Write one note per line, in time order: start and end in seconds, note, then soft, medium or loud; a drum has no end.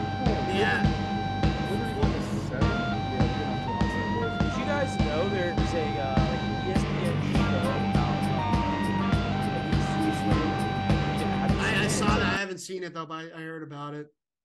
0.00 0.16 G1 medium
0.00 0.83 G5 medium
0.26 0.75 G1 medium
0.26 kick loud
0.26 snare loud
0.26 open hi-hat medium
0.84 1.09 G1 medium
0.84 1.99 G5 medium
0.84 kick loud
0.84 snare loud
0.84 open hi-hat soft
1.14 1.39 G1 medium
1.43 1.68 D2 medium
1.43 kick loud
1.43 snare loud
1.43 open hi-hat medium
1.72 1.97 G1 medium
2.03 2.27 G1 medium
2.03 kick loud
2.03 snare loud
2.03 open hi-hat medium
2.31 2.56 G1 medium
2.61 2.87 G1 medium
2.61 2.71 A#4 medium
2.61 2.69 D5 medium
2.61 2.95 F5 loud
2.61 kick loud
2.61 snare loud
2.61 open hi-hat medium
2.89 3.15 G1 medium
2.93 3.50 G5 loud
3.20 3.45 G1 medium
3.20 kick loud
3.20 snare loud
3.20 open hi-hat medium
3.50 3.75 G1 medium
3.50 3.64 G5 medium
3.68 4.26 A#5 medium
3.80 4.05 G1 medium
3.80 kick loud
3.80 snare loud
3.80 open hi-hat medium
4.08 4.34 G1 medium
4.24 4.53 F5 medium
4.40 4.89 G1 medium
4.40 kick loud
4.40 snare loud
4.40 open hi-hat medium
4.54 4.61 C5 medium
4.54 4.61 E5 medium
4.54 5.55 G5 medium
4.99 5.48 G1 medium
4.99 kick loud
4.99 snare loud
4.99 open hi-hat medium
5.58 5.82 G1 medium
5.58 6.74 G5 loud
5.58 kick loud
5.58 snare medium
5.58 open hi-hat soft
5.84 6.10 G1 medium
6.17 6.42 D2 medium
6.17 kick loud
6.17 snare loud
6.17 open hi-hat medium
6.45 6.70 G1 medium
6.74 7.01 G1 medium
6.74 7.34 G2 medium
6.74 7.22 D3 loud
6.74 7.23 G4 medium
6.74 7.23 B4 medium
6.74 7.23 D5 medium
6.74 kick loud
6.74 snare loud
6.74 open hi-hat medium
6.74 shaker medium
6.79 7.20 G3 loud
7.04 7.29 G1 medium
7.04 shaker loud
7.20 7.37 G3 medium
7.20 shaker soft
7.24 7.35 D3 medium
7.33 7.59 G1 medium
7.33 7.63 G2 medium
7.33 7.65 D3 loud
7.33 7.84 G4 medium
7.33 7.84 B4 medium
7.33 kick loud
7.33 snare loud
7.33 open hi-hat medium
7.33 shaker medium
7.38 7.66 G3 loud
7.38 7.47 A#4 medium
7.38 7.84 D5 medium
7.38 7.47 D5 medium
7.38 7.64 F5 medium
7.63 7.89 G1 medium
7.63 7.93 G2 medium
7.63 7.80 D3 medium
7.63 7.81 G3 medium
7.63 7.74 C5 medium
7.63 7.73 E5 medium
7.63 8.22 G5 medium
7.63 shaker loud
7.79 muted distorted electric guitar stroke soft
7.79 shaker soft
7.93 8.19 G1 medium
7.93 8.51 G2 medium
7.93 8.12 D3 medium
7.93 8.08 G3 medium
7.93 8.43 G4 medium
7.93 8.43 B4 medium
7.93 8.43 D5 medium
7.93 kick loud
7.93 snare loud
7.93 open hi-hat medium
7.93 shaker medium
8.08 8.38 G3 medium
8.13 8.39 D3 medium
8.23 8.48 G1 medium
8.23 8.38 G5 medium
8.23 shaker medium
8.38 8.96 A#5 medium
8.38 muted distorted electric guitar stroke soft
8.38 shaker soft
8.51 8.78 G1 medium
8.51 8.83 G2 medium
8.51 8.85 D3 loud
8.51 8.87 G3 medium
8.51 9.02 G4 medium
8.51 kick loud
8.51 snare loud
8.51 open hi-hat medium
8.51 shaker medium
8.56 9.03 B4 medium
8.56 9.03 D5 medium
8.82 9.07 G1 medium
8.82 9.11 G2 medium
8.82 shaker medium
8.86 9.01 D3 medium
8.86 8.98 G3 medium
8.98 9.13 D3 medium
8.98 9.15 G3 medium
8.98 9.08 A#4 medium
8.98 9.08 D5 medium
8.98 9.28 F5 medium
8.98 shaker soft
9.12 9.62 G1 medium
9.12 9.71 G2 medium
9.12 9.60 D3 loud
9.12 9.56 G3 loud
9.12 9.61 G4 medium
9.12 9.62 B4 medium
9.12 9.62 E5 medium
9.12 kick loud
9.12 snare loud
9.12 open hi-hat medium
9.12 shaker medium
9.32 10.30 G5 medium
9.42 shaker medium
9.56 9.74 G3 medium
9.56 shaker soft
9.61 9.73 D3 medium
9.72 10.21 G1 medium
9.72 10.01 G2 medium
9.72 10.02 D3 loud
9.72 10.04 G3 loud
9.72 10.21 G4 medium
9.72 10.22 B4 medium
9.72 kick loud
9.72 snare loud
9.72 open hi-hat medium
9.72 shaker medium
9.77 10.22 D5 medium
10.01 10.31 G2 medium
10.01 10.18 D3 medium
10.01 10.18 G3 medium
10.01 shaker medium
10.17 muted distorted electric guitar stroke soft
10.17 shaker soft
10.30 10.55 G1 medium
10.30 10.90 G2 medium
10.30 10.48 D3 medium
10.30 10.80 G4 medium
10.30 10.80 B4 medium
10.30 10.40 C5 medium
10.30 10.80 D5 medium
10.30 10.40 E5 medium
10.30 11.46 G5 medium
10.30 kick medium
10.30 snare loud
10.30 open hi-hat medium
10.30 shaker medium
10.36 10.46 G3 medium
10.46 10.78 D3 medium
10.46 10.77 G3 medium
10.59 10.84 G1 medium
10.59 shaker medium
10.75 muted distorted electric guitar stroke medium
10.75 shaker soft
10.90 11.15 D2 medium
10.90 11.20 G2 loud
10.90 11.22 D3 medium
10.90 11.38 G4 medium
10.90 11.39 B4 medium
10.90 11.39 D5 medium
10.90 kick loud
10.90 snare loud
10.90 open hi-hat medium
10.90 shaker medium
10.94 11.25 G3 medium
11.18 11.43 G1 medium
11.18 11.48 G2 medium
11.18 shaker medium
11.23 11.39 D3 medium
11.23 11.36 G3 medium
11.33 11.53 G3 medium
11.33 shaker soft
11.41 11.49 D3 medium
11.48 11.73 G1 medium
11.48 12.06 G2 medium
11.48 11.94 D3 loud
11.48 11.97 G4 medium
11.48 11.98 B4 medium
11.48 11.98 D5 medium
11.48 kick loud
11.48 snare loud
11.48 open hi-hat medium
11.48 shaker medium
11.53 11.90 G3 loud
11.75 12.01 G1 medium
11.75 shaker loud
11.91 12.10 G3 medium
11.91 shaker soft
11.95 12.06 D3 medium
12.06 12.32 G1 medium
12.06 12.35 G2 loud
12.06 12.37 D3 medium
12.06 12.37 G4 medium
12.06 12.16 A#4 medium
12.06 12.37 B4 medium
12.06 12.15 D5 medium
12.06 12.37 D5 medium
12.06 12.37 F5 medium
12.06 kick loud
12.06 snare loud
12.06 open hi-hat medium
12.06 shaker medium
12.10 12.37 G3 loud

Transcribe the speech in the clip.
Thursday night. Oh, Yeah. Liberty, Liberty minus seven. Yeah, we're getting off to a hot start, boys. Did you guys know there's a uh, like an ESPN show about um like ECU, ECU? and yeah, have you seen I, I it? saw It's that. like- I haven't seen it though, but I, I heard about it.